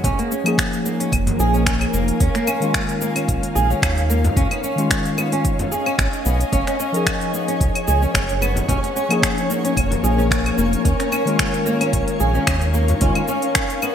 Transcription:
Already playing: G#4 C#5
0.04 A#1 A#3 C#4, kick, open hi-hat, frame drum, cabasa
0.19 A#3, open hi-hat, cabasa
0.31 C#4, cabasa
0.38 A#4
0.44 F3 A#3 D#4, open hi-hat, cabasa, claves
0.48 G#4 G#5
0.58 finger snap, kick, open hi-hat, cabasa
0.73 open hi-hat, cabasa
0.86 A#3, cabasa
1.00 C#4 F5, open hi-hat, cabasa
1.12 F1, kick, open hi-hat, cabasa, claves
1.27 open hi-hat, frame drum, cabasa
1.38 A#1 F3 A#3 D#4 G#4, cabasa
1.54 C#4, cabasa
1.66 C#4, finger snap, kick, open hi-hat, cabasa
1.81 open hi-hat, cabasa, claves
1.94 F1 A#3, cabasa
2.08 open hi-hat, cabasa
2.20 D#2 C#4 D#4, kick, open hi-hat, cabasa
2.35 A#3, finger snap, open hi-hat, cabasa
2.47 C#4, cabasa, claves
2.60 D#3 G#3 C#4 F4, open hi-hat, cabasa
2.74 finger snap, kick, open hi-hat, cabasa
2.89 open hi-hat, cabasa
3.01 A#3 C#5, cabasa
3.16 C#4, open hi-hat, cabasa, claves
3.28 A#1, kick, open hi-hat, cabasa
3.43 open hi-hat, cabasa
3.55 A#1 G#4, cabasa
3.70 C#4, cabasa
3.82 D#2 C#4, finger snap, kick, open hi-hat, cabasa, claves
3.98 open hi-hat, cabasa
4.10 A#3, cabasa
4.24 open hi-hat, frame drum, cabasa
4.36 C#2 C#4, kick, open hi-hat, frame drum, cabasa
4.51 B3, open hi-hat, cabasa, claves
4.64 C#4, cabasa
4.76 D#3 G#3 C#4, open hi-hat, cabasa
4.80 F4 D#5
4.90 G#5, finger snap, kick, open hi-hat, cabasa
5.05 open hi-hat, cabasa
5.18 B3, cabasa, claves
5.32 C#4, open hi-hat, cabasa
5.45 kick, open hi-hat, cabasa
5.59 open hi-hat, frame drum, cabasa
5.72 G#4, cabasa
5.86 C#4, cabasa, claves
5.99 G#1 C#4, finger snap, kick, open hi-hat, cabasa
6.13 open hi-hat, cabasa
6.26 B1 B3, cabasa
6.41 open hi-hat, cabasa
6.52 F#1 C#4 G#4 C#5, kick, open hi-hat, cabasa
6.67 C#4, finger snap, open hi-hat, cabasa
6.80 C#4, cabasa
6.92 F3 D#4 A#4, open hi-hat, cabasa
6.96 G#4
7.06 finger snap, kick, open hi-hat, cabasa, claves
7.21 open hi-hat, cabasa
7.33 B3, cabasa
7.48 C#4 F#5, open hi-hat, cabasa
7.60 C#2, kick, open hi-hat, cabasa
7.75 open hi-hat, cabasa, claves
7.88 C#2 G#4, cabasa
8.02 C#4, cabasa
8.14 F#1 C#4, finger snap, kick, open hi-hat, cabasa
8.29 open hi-hat, cabasa
8.41 B3, cabasa, claves
8.56 open hi-hat, frame drum, cabasa
8.68 A#1 A#3 C#4, kick, open hi-hat, frame drum, cabasa
8.77 A#4
8.83 C#4 F5, open hi-hat, cabasa
8.96 C#4, cabasa
9.09 F3 A#3 D#4 G#4, open hi-hat, cabasa, claves
9.23 finger snap, kick, open hi-hat, cabasa
9.38 open hi-hat, cabasa
9.42 G#5
9.50 A#3, cabasa
9.64 C#4, open hi-hat, cabasa
9.77 F1, kick, open hi-hat, cabasa, claves
9.91 open hi-hat, frame drum, cabasa
10.02 A#1 F3 A#3 D#4 G#4, cabasa
10.18 C#4, cabasa
10.31 C#4, finger snap, kick, open hi-hat, cabasa
10.46 open hi-hat, cabasa, claves
10.58 F1 A#3, cabasa
10.73 open hi-hat, cabasa
10.85 D#2 C#4 D#4, kick, open hi-hat, cabasa
10.99 C#4, finger snap, open hi-hat, cabasa
11.12 C#4, cabasa, claves
11.25 D#3 G#3 C#4 F4, open hi-hat, cabasa
11.39 finger snap, kick, open hi-hat, cabasa
11.54 open hi-hat, cabasa
11.66 A#3, cabasa
11.81 C#4, open hi-hat, cabasa, claves
11.93 A#1, kick, open hi-hat, cabasa
12.08 open hi-hat, cabasa
12.20 A#1 G#4, cabasa
12.35 C#4, cabasa
12.47 D#2 C#4, finger snap, kick, open hi-hat, cabasa, claves
12.61 open hi-hat, cabasa
12.74 A#3, cabasa
12.88 open hi-hat, frame drum, cabasa
13.01 C#2 D#3 G#3 C#4 F4, kick, open hi-hat, frame drum, cabasa
13.15 C#4, open hi-hat, cabasa, claves
13.28 C#4 D#5, cabasa
13.42 open hi-hat, cabasa
13.55 finger snap, kick, open hi-hat, cabasa
13.70 open hi-hat, cabasa
13.82 B3, cabasa, claves

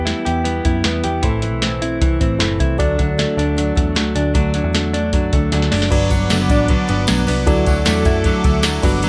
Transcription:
Already playing: E2 B3 E4 G4 B4
0.06 E3 G3 B3 E4, snare, closed hi-hat
0.25 E2 G3 B3 E4 G4, closed hi-hat
0.45 E3 G3 B3 E4, closed hi-hat
0.65 F#2 G3 B3 E4 G4 B4, kick, closed hi-hat
0.84 E2 E3 G3 B3 E4, snare, closed hi-hat
1.03 E2 G3 B3 E4 G4, closed hi-hat
1.23 A1 A2 E3 A3 C4 E4 A4 C5, kick, closed hi-hat
1.42 E3 A3 C4 E4, closed hi-hat
1.53 B1
1.62 A2 E3 A3 C4 E4, snare, closed hi-hat
1.82 A3 C4 E4, closed hi-hat
2.02 C2 E3 A3 C4 E4, kick, closed hi-hat
2.20 A1 A3 C4 E4, kick, closed hi-hat
2.39 F#1 A2 E3 A3 C4 E4 A4 C5, snare, closed hi-hat
2.59 C2 A3 C4 E4, kick, closed hi-hat
2.78 D2 D3 F#3 A3 D4 F#4 A4 D5, kick, closed hi-hat
2.99 D2 F#3 A3 D4 F#4, kick, closed hi-hat
3.18 D3 A3 D4 F#4, snare, closed hi-hat
3.37 D2 A3 D4 F#4, closed hi-hat
3.57 D3 F#3 A3 D4 F#4, closed hi-hat
3.75 E2 A3 D4 F#4, kick, closed hi-hat
3.95 D2 D3 F#3 A3 D4 F#4, snare, closed hi-hat
4.15 D2 A3 D4 F#4, closed hi-hat
4.34 D2 D3 F#3 A3 D4 F#4, kick, closed hi-hat
4.54 F#3 A3 D4 F#4, closed hi-hat
4.64 E2
4.73 D3 A3 D4 F#4, snare, closed hi-hat
4.93 A3 D4 F#4, closed hi-hat
5.13 F#2 D3 F#3 A3 D4 F#4, kick, closed hi-hat
5.33 D2 A3 D4 F#4, kick, closed hi-hat
5.52 D2 D3 F#3 A3 D4 F#4, snare, closed hi-hat
5.62 snare
5.72 F#1 A3 D4 F#4, snare, open hi-hat
5.82 snare
5.90 G1 G2 D3 F#3 G3 B3 D4 F#4 B4 D5 F#5 D6, kick, crash, ride, tambourine
6.10 G1 F#3 B3 D4, kick, ride, tambourine
6.30 F#1 G2 D3 F#3 A3 B3 D4, snare, ride, tambourine
6.41 B3
6.49 A1 F#3 B3 D4, kick, ride, tambourine
6.68 D3 F#3 B3 D4, kick, ride
6.88 G1 F#3 B3 D4, ride, tambourine
7.07 B1 G2 D3 F#3 B3 D4, snare, ride, tambourine
7.26 C2 F#3 B3 D4, open hi-hat, ride, tambourine
7.45 D2 D3 F#3 A3 E4 F#4 A4 D5 E5 F#5 D6, kick, ride, tambourine
7.65 D2 F#3 A3 E4, kick, ride, tambourine
7.85 E2 D3 F#3 A3 E4, snare, ride, tambourine
8.05 F#2 F#3 A3 E4, kick, ride, tambourine
8.24 D3 F#3 A3 E4, kick, ride, tambourine
8.44 D2 F#3 A3 E4, kick, ride, tambourine
8.63 D3 F#3 A3 E4, snare, ride, tambourine
8.82 G1 F#3 G3 B3 D4 F#4 B4 D5, kick, open hi-hat, ride, tambourine
9.02 G2 D3 F#3 B3 D4, ride, tambourine

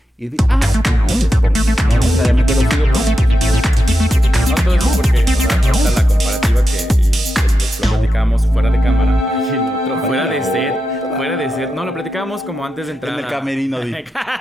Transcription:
0.39 A2 C4, kick, closed hi-hat
0.51 A2
0.62 A1 G2 A4, clap, open hi-hat
0.74 A3, closed hi-hat
0.85 D3, kick, clap, closed hi-hat
0.98 A1
1.09 A1 C4, open hi-hat
1.21 A2, closed hi-hat
1.32 A2, kick, closed hi-hat
1.43 A2 E5
1.55 A1 A3, open hi-hat
1.67 A3
1.78 D3 G5, kick, clap, closed hi-hat
1.91 A2, closed hi-hat
2.02 E2 C4, open hi-hat
2.14 A2
2.25 A2, kick, closed hi-hat
2.37 A2
2.48 A1 A2, open hi-hat
2.60 A2, closed hi-hat
2.71 D3, kick, clap, closed hi-hat
2.84 C3
2.95 A1 C4, open hi-hat
3.07 A3, closed hi-hat
3.18 A2, kick, closed hi-hat
3.30 A2
3.41 A1 A2, open hi-hat
3.53 A2
3.64 D3, kick, clap, closed hi-hat
3.77 A2, closed hi-hat
3.88 E2 A3, open hi-hat
4.00 A3
4.11 C3, kick, closed hi-hat, shaker
4.22 C3 A#4, shaker
4.34 C2 A#2, clap, open hi-hat
4.46 C4, closed hi-hat, shaker
4.57 F3 D#5, kick, clap, closed hi-hat, shaker
4.69 C2, shaker
4.81 C2 D#4, open hi-hat
4.93 C3, closed hi-hat, shaker
5.04 C3, kick, closed hi-hat, shaker
5.16 C3, shaker
5.27 C2 C4, open hi-hat
5.40 C4, shaker
5.50 F3, kick, clap, closed hi-hat, shaker
5.63 C3, closed hi-hat, shaker
5.74 G1 D#4, open hi-hat
5.86 C3, shaker
5.96 kick, closed hi-hat, shaker
6.09 shaker
6.20 open hi-hat
6.32 closed hi-hat, shaker
6.43 kick, clap, closed hi-hat, shaker
6.56 shaker
6.67 open hi-hat
6.79 closed hi-hat, shaker
6.90 kick, closed hi-hat, shaker
7.03 shaker
7.13 open hi-hat
7.26 shaker
7.36 kick, clap, closed hi-hat, shaker
7.48 closed hi-hat, shaker
7.60 open hi-hat
7.72 shaker
7.83 A1 A2 C4, snare
7.90 A4
7.97 E5
8.04 G5

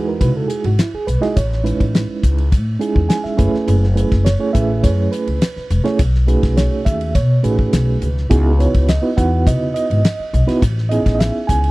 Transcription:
Already playing: E2 G#3 D#4 E4 F#4 B4
0.08 A#4
0.21 C#3 B4, kick, hi-hat pedal, ride
0.36 A4
0.48 G#4, hi-hat pedal, ride
0.64 G#1 F#4, ride
0.79 E4, snare, hi-hat pedal, ride
0.94 G#4, muted upright bass stroke
1.07 B1 B4, hi-hat pedal, ride
1.21 G#3 D#4 E4 F#4 G#4 D#5, muted upright bass stroke, snare, ride
1.36 A1 C#5, kick, hi-hat pedal, ride
1.52 snare
1.64 G#3 C#4 D#4 E4 B4, hi-hat pedal, ride
1.80 A1, kick, ride
1.95 snare, hi-hat pedal, ride
2.23 C#2, kick, hi-hat pedal, ride
2.38 ride
2.52 A2, kick, hi-hat pedal, ride
2.79 G#3 C#4 D#4 E4 G#4, hi-hat pedal, ride
2.96 E2, kick
3.09 G#5, snare, hi-hat pedal, ride
3.24 E5, muted upright bass stroke, snare
3.37 F#1 A3 C#4 E4 G#4 B4, kick, hi-hat pedal, ride
3.53 muted upright bass stroke, snare
3.68 F#1, hi-hat pedal, ride
3.84 snare
3.95 A3 C#4 E4 G#4 B4, hi-hat pedal, ride
4.12 F#1, kick, snare, ride
4.25 C#5, snare, hi-hat pedal, ride
4.39 A3 C#4 E4 G#4 C#5
4.53 A1 A3 C#4 E4 G#4 B4 E5, kick, hi-hat pedal, ride
4.83 F#2 C#5, kick, hi-hat pedal, ride
5.12 B4, hi-hat pedal, ride
5.27 C#2, ride
5.42 snare, hi-hat pedal, ride
5.56 muted upright bass stroke, snare
5.70 E1, hi-hat pedal, ride
5.84 A3 C#4 E4 G#4 C#5, muted upright bass stroke, snare, ride
5.99 B1, kick, hi-hat pedal, ride
6.15 snare
6.27 A3 C#4 D#4 F#4 G#4 B4, hi-hat pedal, ride
6.43 B1, kick, snare, ride
6.57 C#5, snare, hi-hat pedal, ride
6.85 D#2 E5, kick, hi-hat pedal, ride
7.01 ride
7.15 B2 C#5, kick, hi-hat pedal, ride
7.43 A1 A3 C#4 D#4 F#4 G#4 B4, hi-hat pedal, ride
7.59 kick
7.73 B1, snare, hi-hat pedal, ride
8.02 C#2, hi-hat pedal, ride
8.18 snare
8.30 C#2 B3 D#4 E4 F#4 G#4, kick, hi-hat pedal, ride
8.57 B3 D#4 E4 F#4 B4 C#5, hi-hat pedal, ride
8.74 C#2, kick, ride
8.88 D#5, snare, hi-hat pedal, ride
9.01 B3 D#4 E4 F#4 B4
9.16 E2 B3 D#4 E4 F#4 B4 F#5, kick, hi-hat pedal, ride
9.47 C#3 D#5, kick, hi-hat pedal, ride
9.74 D#5, hi-hat pedal, ride
9.90 G#1, ride
10.05 snare, hi-hat pedal, ride
10.19 muted upright bass stroke
10.33 B1, hi-hat pedal, ride
10.47 B3 D#4 E4 F#4 B4, snare, ride
10.62 A1, kick, hi-hat pedal, ride
10.78 snare
10.89 B3 C#4 D#4 E4 G#4 D#5, hi-hat pedal, ride
11.06 A1, kick, snare, ride
11.15 D#5
11.19 E5, snare, hi-hat pedal, ride
11.47 C#2 G#5, kick, hi-hat pedal, ride
11.64 ride

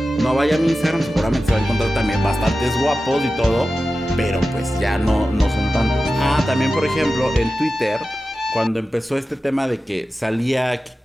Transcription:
Already playing: D2 D3 D4 C5
0.16 C5, snare
0.21 C5
0.50 A3 D5, snare
0.67 snare
0.83 F#4, snare
1.00 snare
1.16 F#1 D4, snare
1.33 snare
1.46 G1 G2 D3 G3 A#3 D4 G4 A#4 G5, kick, crash
1.50 G5
1.58 A5
1.64 G3 A#3 D4 A#4 G5
1.81 A#3, closed hi-hat
1.98 G3 A#3 D4 A#4
2.13 G1 G3 A#3 D4 A#4 A5, closed hi-hat
2.45 D2 G2 D3 G3 A#3 D4 A#4 A#5, snare, closed hi-hat
2.63 G3 A#3 D4 A#4
2.79 G4, closed hi-hat
2.95 G3 A#3 D4 A#4
3.11 G3 A#3 D4 A#4 G5, closed hi-hat
3.44 F1 F3 C4 F4 A4 F5, kick, closed hi-hat
3.60 C4 F4 A4
3.76 C4, closed hi-hat
3.94 C4 F4 A4
4.08 F1 F3 C4 F4 A4, snare, closed hi-hat
4.41 C2 F3 C4 F4 A4, snare, closed hi-hat
4.59 C4 F4 A4
4.75 A4, closed hi-hat
4.91 C4 F4 A4
5.07 F3 C4 F4 A4, kick, closed hi-hat
5.39 C2 C3 G3 A#3 D#4 G4 A#4 D#5, kick, closed hi-hat
5.43 G5
5.57 A#3 D#4 A#4
5.73 A#3, closed hi-hat
5.89 A#3 D#4 A#4
6.04 C2 G3 A#3 D#4 A#4 A5, closed hi-hat
6.38 G1 C3 G3 A#3 D#4 A#4 A#5, snare, closed hi-hat
6.54 A#3 D#4 A#4
6.70 G4 C6, closed hi-hat
6.87 A#3 D#4 A#4
7.02 G3 A#3 D#4 A#4 A#5, closed hi-hat
7.36 A5, kick, crash
8.04 G5
8.36 A5

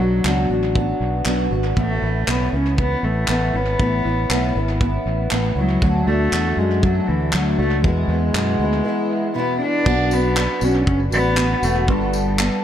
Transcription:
Already playing: F#3
0.00 B1 B3 D4 F#4
0.24 C#2 B2 F#3 B3 D4 F#4, clap
0.50 A1 B3 D4 F#4
0.75 F#3 B3 D4 F#4, kick
1.00 B1
1.25 B1 B2 F#3 B3 D4 F#4, clap
1.50 G#1 B3 D4 F#4
1.76 A1 A2 E3 A3 B3 C#4 E4, kick
2.01 A1 B3 C#4 E4
2.26 B1 A2 E3 B3 C#4 E4, clap
2.52 C#2 B3 C#4 E4
2.77 E3 B3 C#4 E4, kick
3.03 A1 A3
3.28 A1 A2 E3 B3 C#4 E4, clap
3.53 G#1 B3 C#4 E4
3.79 A1 A2 E3 B3 C#4 E4, kick
4.05 A1 B3 C#4 E4
4.30 B1 A2 E3 B3 C#4 E4, clap
4.55 G#1 B3 C#4 E4
4.81 E3 B3 C#4 E4, kick
5.06 A1
5.31 A1 A2 E3 B3 C#4 E4, clap
5.56 C#2 F#3 B3 C#4 E4
5.82 D2 D3 A3 D4 F#4, kick
6.07 D2 A3 D4 F#4
6.31 E2 D3 A3 D4 F#4, clap
6.57 F#2 G#3 A3 D4 F#4
6.82 D3 F#3 A3 D4 F#4, kick
7.08 D2 E3
7.33 D2 D3 F#3 A3 D4 F#4, clap
7.58 C#2 A3 D4 F#4
7.84 E2 B2 E3 G#3 B3 E4, kick
8.08 E2 E3 G#3 B3 E4
8.33 E2 F#2 B2 E3 G#3 B3 E4, clap
8.59 D2 E3 G#3 B3 E4
8.84 E3 G#3 B3 E4
9.34 E2 B2 E3 G#3 B3 E4
9.60 E3 G#3 B3 D4 E4
9.85 B1 B2 F#3 B3 D4 F#4, kick, crash
10.11 B3, tambourine
10.35 F#3 B3 D4 F#4, clap
10.60 B1 B3 D4 F#4, tambourine
10.64 C#4
10.87 F#1 C#4, kick
11.10 A1 B3 D4 F#4, tambourine
11.35 F#3 B3 D4 F#4, clap
11.62 E1 A3, tambourine
11.87 G1 G3 B3 D4 A4, kick
12.13 tambourine
12.38 G3 B3 D4 A4, clap

